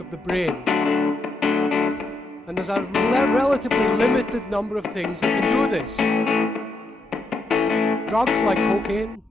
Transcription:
0.29 muted clean electric guitar stroke
0.48 muted clean electric guitar stroke
0.67 clean electric guitar D3 F#3 A3 D4
0.85 clean electric guitar D3 F#3 A3 D4
1.24 muted clean electric guitar stroke
1.42 clean electric guitar D3 F#3 A3 D4
1.71 clean electric guitar D3 F#3 A3 D4
2.00 muted clean electric guitar stroke
2.57 muted clean electric guitar stroke
2.76 muted clean electric guitar stroke
2.95 clean electric guitar D3 F#3 A3 D4
3.14 clean electric guitar D3 F#3 A3 D4
3.53 muted clean electric guitar stroke
3.71 clean electric guitar D3 F#3 A3 D4
4.00 clean electric guitar D3 F#3 A3 D4
4.28 muted clean electric guitar stroke
4.85 muted clean electric guitar stroke
5.04 muted clean electric guitar stroke
5.23 clean electric guitar A2 E3 A3 C#4
5.42 clean electric guitar A2 E3 A3 C#4
5.80 muted clean electric guitar stroke
5.99 clean electric guitar A2 E3 A3 C#4
6.27 clean electric guitar A2 E3 A3 C#4
6.55 muted clean electric guitar stroke
7.13 muted clean electric guitar stroke
7.32 muted clean electric guitar stroke
7.51 clean electric guitar A2 E3 A3 C#4
7.70 clean electric guitar A2 E3 A3 C#4
8.08 muted clean electric guitar stroke
8.27 clean electric guitar A2 E3 A3 C#4
8.56 clean electric guitar A2 E3 A3 C#4
8.85 muted clean electric guitar stroke

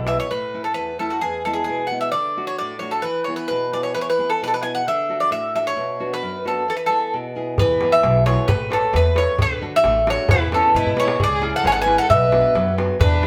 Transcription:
Already playing: upright bass B1, nylon-string guitar B2
0.07 nylon-string guitar E4 G#4 B4, bouzouki E5, darbuka tek
0.18 bouzouki C#5, darbuka tek
0.31 nylon-string guitar A2, bouzouki B4
0.54 nylon-string guitar A3 C#4 E4
0.64 bouzouki A4
0.74 nylon-string guitar E2, bouzouki B4
0.99 nylon-string guitar A3 C#4 E4, bouzouki A4
1.10 bouzouki F#4
1.21 nylon-string guitar E2, bouzouki G#4
1.45 nylon-string guitar G#3 B3 E4, bouzouki A4
1.53 bouzouki G#4
1.64 bouzouki G#4
1.69 nylon-string guitar B2
1.87 bouzouki F#5
1.91 nylon-string guitar G#3 B3 E4
2.01 bouzouki E5
2.12 nylon-string guitar D3, bouzouki D5
2.37 nylon-string guitar A3 D4 F#4
2.47 bouzouki C#5
2.59 nylon-string guitar A2, bouzouki D5
2.79 nylon-string guitar A3 D4 F#4, bouzouki C#5
2.91 bouzouki A4
3.02 nylon-string guitar E3, bouzouki B4
3.24 nylon-string guitar B3, bouzouki C#5
3.29 nylon-string guitar E4 G#4
3.36 bouzouki B4
3.48 nylon-string guitar B2, bouzouki B4
3.73 nylon-string guitar B3 E4 G#4, bouzouki D5
3.83 bouzouki C#5
3.94 nylon-string guitar E3, bouzouki B4
4.01 bouzouki C#5
4.10 bouzouki B4
4.18 nylon-string guitar B3 E4 G#4
4.30 bouzouki A4
4.42 nylon-string guitar B2, bouzouki B4
4.47 bouzouki A4
4.54 bouzouki B4
4.62 nylon-string guitar B3 E4 G#4, bouzouki G#5
4.75 bouzouki F#5
4.87 nylon-string guitar D3, bouzouki E5
5.09 nylon-string guitar D4 F#4 A4
5.20 bouzouki D5
5.30 nylon-string guitar A2, bouzouki E5
5.55 nylon-string guitar D4 F#4 A4, bouzouki E5
5.67 bouzouki C#5
5.77 nylon-string guitar B2
6.00 nylon-string guitar B3 D4 F#4
6.14 bouzouki B4
6.22 nylon-string guitar F#2
6.45 nylon-string guitar B3 D4 F#4, bouzouki A4
6.68 nylon-string guitar E3, bouzouki A4
6.77 bouzouki B4
6.86 nylon-string guitar B3 E4, bouzouki A4
6.90 nylon-string guitar G#4
7.13 nylon-string guitar B2
7.35 nylon-string guitar B3 E4 G#4
7.58 upright bass E2, nylon-string guitar E3, bouzouki B4, darbuka dum
7.81 nylon-string guitar B3 E4 G#4, darbuka tek
7.92 bouzouki E5
8.03 upright bass B1, nylon-string guitar B2, darbuka tek
8.15 darbuka tek
8.26 nylon-string guitar B3 E4 G#4, bouzouki C#5, darbuka tek
8.48 upright bass A1, nylon-string guitar A3, bouzouki B4, darbuka dum
8.70 nylon-string guitar A4 B4 C#5, bouzouki A4, darbuka tek
8.93 upright bass E2, nylon-string guitar E3, bouzouki B4, darbuka tek
9.05 darbuka tek
9.15 nylon-string guitar A4 B4 C#5, bouzouki C#5, darbuka tek
9.38 upright bass D2, nylon-string guitar D3, bouzouki B4, darbuka dum
9.61 nylon-string guitar D4 F#4 A4
9.76 bouzouki E5
9.84 upright bass A1, nylon-string guitar A3, darbuka tek
9.95 darbuka tek
10.07 nylon-string guitar D4 F#4 A4, bouzouki C#5, darbuka tek
10.28 upright bass E2, nylon-string guitar E3, violin E4, bouzouki B4, darbuka dum
10.52 nylon-string guitar B3 E4 G#4, violin C#4, bouzouki A4, darbuka tek
10.64 darbuka tek
10.75 upright bass G#2, nylon-string guitar B2, violin E4, bouzouki B4, darbuka dum
10.87 darbuka dum
10.97 nylon-string guitar B3 E4 G#4, violin E4, bouzouki C#5, darbuka tek
11.08 darbuka tek
11.20 upright bass C#2, nylon-string guitar C#3, violin G#4, bouzouki D5, darbuka dum
11.41 nylon-string guitar C#4 E4 G#4, darbuka tek
11.56 violin A4, bouzouki F#5
11.63 upright bass G#1, nylon-string guitar G#3, violin C#5, darbuka tek
11.67 bouzouki G#5
11.72 violin A4, bouzouki F#5
11.76 darbuka tek
11.82 nylon-string guitar C#4, violin B4, bouzouki G#5
11.86 nylon-string guitar E4 G#4, darbuka tek
11.98 violin A4, bouzouki F#5
12.09 upright bass B1, nylon-string guitar B2, bouzouki E5, darbuka dum
12.13 violin B4
12.32 nylon-string guitar B3 D4 F#4, darbuka tek
12.55 upright bass F#2, nylon-string guitar F#3, darbuka tek
12.67 darbuka tek
12.78 nylon-string guitar B3 D4 F#4, darbuka tek
12.99 upright bass E2, nylon-string guitar E3, violin D4, bouzouki B4, darbuka dum
13.22 nylon-string guitar D4 E4 G#4

